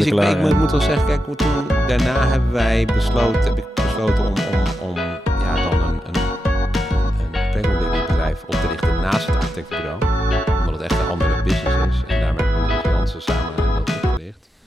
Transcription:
0.21 G#4 B4 E5
0.51 A1 A3 C#4 F#4 A4, kick
0.80 F#4 C#5 E5
0.96 F#1 A3 C#4 F#4 A4, kick
1.40 A1 A3 C#4 F#4 A4 C#5 E5, snare
1.56 muted clean electric guitar stroke
1.70 A1 A3 C#4 F#4 C#5, kick
1.99 F#4 C#5 E5, snare
2.15 B1 A3 C#4 F#4 C#5, muted clean electric guitar stroke
2.59 A1 F#4 C#5 E5
2.88 G#1 G#3 B3 E4 B4, kick
3.18 G#4 B4 E5
3.34 G#1 G#3 B3 E4 B4, kick
3.77 A#1 G#3 B3 E4 G#4 B4 C#5 E5, snare
3.93 muted clean electric guitar stroke
4.07 G#1 G#3 B3 E4 B4, kick
4.37 G#4 B4 E5, snare
4.53 G#3 B3 E4 B4, kick
4.67 snare
4.96 G#4 B4 E5
5.26 F#1 A#3 C#4 F#4 A#4, kick
5.56 A#4 C#5 F#5
5.72 E1 A#3 C#4 F#4 A#4, kick
6.15 F#1 A#3 C#4 F#4 A#4 C#5 F#5, snare
6.31 muted clean electric guitar stroke
6.45 F#1 A#3 C#4 F#4 C#5, kick
6.74 A#4 C#5 F#5, snare
6.90 G#1 A#3 C#4 F#4, kick
7.34 F#1 A#4 C#5 F#5
7.64 E1 B3 E4 G#4 B4, kick
7.93 G#4 B4 E5
8.09 E1 B3 E4 G#4 B4, kick
8.53 F#1 B3 E4 G#4 B4 C#5 E5, snare
8.69 muted clean electric guitar stroke
8.83 E1 B3 E4 G#4 B4, kick
9.12 G#4 B4 E5, snare
9.28 B3 E4 G#4 B4, muted clean electric guitar stroke, kick
9.42 snare
9.71 G#4 B4 E5
10.01 A1 C#4 F#4 A4, kick
10.31 F#4 C#5 E5
10.47 F#1 C#4 F#4 A4, kick
10.90 A1 C#4 F#4 A4 C#5 E5, snare
11.06 muted clean electric guitar stroke
11.20 A1 C#4 F#4 A4 C#5, kick
11.50 F#4 C#5 E5, snare
11.66 B1 C#4 F#4 A4 C#5, muted clean electric guitar stroke
12.09 A1 F#4 C#5 E5
12.39 G#1 B3 E4 G#4 B4, kick
12.69 G#4 B4 E5
12.84 G#1 B3 E4 G#4 B4, kick
13.28 A#1 B3 E4 G#4 B4 E5, snare
13.44 muted clean electric guitar stroke
13.58 G#1 B3 E4 G#4, kick
13.87 G#4 B4 E5, snare
14.03 B3 E4 F#4 G#4, muted clean electric guitar stroke, kick

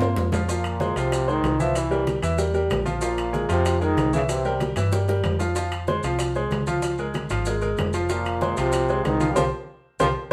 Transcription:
Already playing: G2 F4
0.00 A#3 A#4 C5, low bongo, low conga, high timbale, maracas
0.16 F2, low bongo, low timbale, maracas
0.32 F3 F4 F5, low bongo, low conga, low timbale, maracas
0.48 A#2 F3 F4 F5, high bongo, maracas
0.64 high conga, high timbale, maracas
0.80 G#3 G#4 C5, high bongo, high conga, low timbale, maracas
0.96 C2 C3 F3 F4 F5, high bongo, high timbale, maracas
1.12 high bongo, high conga, high timbale, maracas
1.27 D#3 G#3 G#4 C5, high bongo, high conga, maracas
1.44 C2, high bongo, low bongo, high conga, high timbale, low timbale, maracas
1.60 E3 F3 E4 E5, high bongo, high conga, maracas
1.75 E3, high bongo, high conga, high timbale, maracas
1.91 G3 G4 A#4, high conga, maracas
2.07 high bongo, high conga, high timbale, low timbale, maracas
2.22 E2 E3 E4 E5, high bongo, high timbale, maracas
2.38 G3 G4 A#4, high bongo, high conga, maracas
2.54 G3 G4 A#4, high bongo, high conga, maracas
2.70 A#1, high bongo, low bongo, high conga, high timbale, low timbale, maracas
2.86 F3 F4 F5, high bongo, high conga, maracas
3.01 A#2 F3 F4 F5, high bongo, maracas
3.18 high conga, high timbale, maracas
3.33 G#3 G#4 A#4, high bongo, high conga, low timbale, maracas
3.49 F2 C3 F3 F4 F5, high bongo, high timbale, maracas
3.65 high bongo, high conga, high timbale, maracas
3.81 D#3 G#3 G#4 A#4, high bongo, high conga, maracas
3.97 C2, high bongo, low bongo, high conga, high timbale, low timbale, maracas
4.13 C#3 E3 E4 E5, high bongo, high conga, maracas
4.29 C3, high bongo, high conga, high timbale, maracas
4.45 G3 G4 A#4, high conga, maracas
4.60 high bongo, high conga, high timbale, low timbale, maracas
4.76 G2 E3 E4 E5, high bongo, high timbale, maracas
4.92 G3 G4 A#4, high bongo, high conga, maracas
5.08 G3 G4 A#4, low bongo, high conga, maracas
5.24 F2, high conga, high timbale, low timbale, maracas
5.39 F3 F4 F5, low bongo, maracas
5.56 F3 F4 F5, high bongo, high conga, maracas
5.72 high conga, high timbale, maracas
5.87 G#3 G#4 C5, high bongo, high conga, low timbale, maracas
6.03 C2 F3 F4 F5, high bongo, high timbale, maracas
6.19 high bongo, high conga, high timbale, maracas
6.35 G#3 G#4 C5, high bongo, high conga, maracas
6.51 C#2, high bongo, low bongo, high conga, high timbale, low timbale, maracas
6.67 F3 F4 F5, high bongo, high conga, maracas
6.82 high bongo, high timbale, maracas
6.98 G#3 G#4 A#4, high conga, maracas
7.14 high bongo, high conga, high timbale, low timbale, maracas
7.29 G#1 F3 F4 F5, high bongo, high timbale, maracas
7.45 G#3 G#4 A#4, high bongo, high conga, maracas
7.61 G#3 G#4 A#4, high bongo, high conga, maracas
7.77 F1, high bongo, low bongo, high conga, high timbale, low timbale, maracas
7.93 F3 F4 F5, high bongo, maracas
8.09 A#2 F3 F4 F5, high bongo, high conga, maracas
8.25 high conga, high timbale, maracas
8.41 G#3 G#4 C5, high bongo, high conga, low timbale, maracas
8.57 C2 C3 F3 F4 F5, high bongo, high timbale, maracas
8.72 high bongo, high conga, high timbale, maracas
8.88 G#3 G#4 C5, high bongo, high conga, maracas
9.05 C2 D#3, high bongo, low bongo, high conga, high timbale, low timbale, maracas
9.20 F3 F4 F5, high bongo, high conga, maracas
9.30 G3
9.36 C2 F3 G4 A#4 C5, low bongo, high conga, high timbale, maracas
9.99 C2 F3 G4 A#4 C5, low bongo, high conga, high timbale, maracas

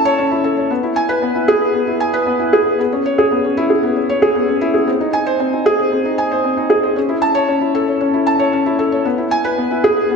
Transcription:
Already playing: C#4 E4 A4 C#5 A5
0.05 C#5
0.18 C#4
0.31 E4
0.44 A4
0.57 C#5
0.70 B3
0.83 E4
0.96 G#5
1.09 B4
1.22 B3
1.35 E4
1.48 G#4
1.61 B4
1.74 B3
1.87 E4
2.00 G#5
2.14 B4
2.26 B3
2.39 E4
2.53 G#4
2.66 B4
2.79 B3
2.92 C#4
3.06 C#5
3.18 G#4
3.31 B3
3.44 C#4
3.57 E4
3.70 G#4
3.83 B3
3.96 C#4
4.09 C#5
4.22 G#4
4.35 B3
4.48 C#4
4.61 E4
4.74 G#4
4.87 C4
5.01 D#4
5.13 G#5
5.27 C5
5.40 C4
5.53 D#4
5.66 G#4
5.79 C5
5.92 C4
6.05 D#4
6.18 G#5
6.31 C5
6.44 C4
6.57 D#4
6.70 G#4
6.83 C5
6.96 C#4
7.09 E4
7.22 A5
7.35 C#5
7.48 C#4
7.61 E4
7.75 A4
7.88 C#5
8.01 C#4
8.14 E4
8.27 A5
8.39 C#5
8.53 C#4
8.66 E4
8.79 A4
8.92 C#5
9.05 B3
9.18 E4
9.31 G#5
9.44 B4
9.58 B3
9.71 E4
9.84 G#4
9.97 B4
10.10 B3

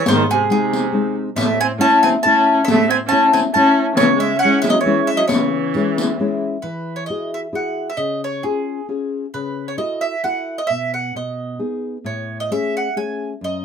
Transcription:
0.06 G#2 D#3 C5, riq
0.31 C3 G#4
0.50 G#3 C4 D#4 G#4, riq
0.55 C3
0.73 riq
0.92 G#3 C4 D#4
1.36 A2 E5, riq
1.40 A3
1.61 C4 G#5
1.79 A3 C#4 E4 A5
2.03 C4 G#5, riq
2.23 A3 C#4 E4 A5
2.65 A2 E5, riq
2.70 A3
2.89 C4 G#5
3.07 C#4 A5
3.11 A3 C#4 E4
3.32 C4 G#5, riq
3.54 A3 C#4 E4 A5
3.96 E3 C#5, riq
4.00 C#3
4.15 G#3
4.20 E5
4.38 C#4 F#5
4.44 G#3 C#4 E4
4.62 G#3 E5, riq
4.70 F#3 D#5
4.81 E3 C#5
4.86 G#3 C#4 E4
5.05 G#3 E5
5.16 F#3 D#5
5.28 C#3 E3 C#5, riq
5.74 G#3 C#4 E4, riq
5.98 riq
6.20 G#3 C#4 E4
6.62 E3 B4
6.96 C#5
7.06 E4 F#4 G#4 D#5
7.34 E5
7.53 E4 F#4 G#4 F#5
7.90 E5
7.97 C#3 D#5
8.24 C#5
8.43 C#4 F4 G#4
8.89 C#4 F4 G#4
9.34 C#3 B4
9.68 C#5
9.78 E4 F#4 A4 D#5
10.01 E5
10.23 E4 F#4 A4 F#5
10.58 D#5
10.67 B2 E5
10.94 F#5
11.15 B2 D#5
11.59 B3 D#4 G#4
12.04 A2 C#5
12.40 D#5
12.51 A3 C#4 G#4 E5
12.77 F#5
12.96 A3 C#4 G#4 G#5
13.41 F#2 D#5

